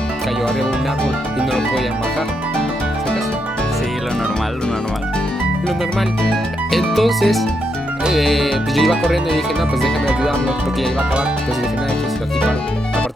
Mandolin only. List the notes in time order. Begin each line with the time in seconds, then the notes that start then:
0.09 E5
0.21 D5
0.36 F#4
0.47 A4
0.61 D5
0.73 C#5
0.87 A5
0.98 G5
1.13 F5
1.24 F#5
1.39 G5
1.51 G#5
1.65 B5
1.77 A5
1.91 G5
2.03 B5
2.16 C#6
2.28 D6
2.42 B5
2.54 G5
2.69 E5
2.81 F#5
2.94 G5
3.07 E5
3.21 D#5
3.33 D5
3.46 B4
3.58 C#5
3.73 A#4
3.84 B4
3.98 C#5
4.10 D5
4.24 D#5
4.36 D5
5.02 F#5
5.13 A5
5.28 A#5
5.40 B5
5.54 D5
5.66 G5
5.80 B5
5.92 C#6
6.06 D6
6.18 B5
6.32 G#5
6.44 A5
6.58 B5
6.70 C#6
6.83 D6
6.95 C#6
7.09 B5
7.21 A5
7.35 G5
7.46 A5
7.61 G5
7.73 F#5
7.88 F5
7.99 F#5
8.25 G5
8.40 F5
8.51 F#5
8.66 A5
8.78 B5
8.92 G#5
9.04 A5
9.18 A#5
9.29 B5
9.44 C#6
9.55 D6
9.69 C#6
9.81 B5
9.96 A#5
10.07 B5
10.16 F#5
10.24 D5
10.33 B4
10.47 C#5
10.59 D5
10.99 F5
11.11 F#5
11.25 G5
11.38 A5
11.51 A#5
11.63 A5
11.77 F#5
12.41 A3 F#4 D5 F#5
12.93 A3 F#4 D5 F#5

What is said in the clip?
cayó arriba de un árbol y no lo podían bajar. ¿Sacas? Sí, lo normal, lo normal. Lo normal. Entonces, eh, pues yo iba corriendo y dije, no, pues déjame ayudarlos porque ya iba a acabar. Entonces dije, nada, aquí, aquí paro. Aparte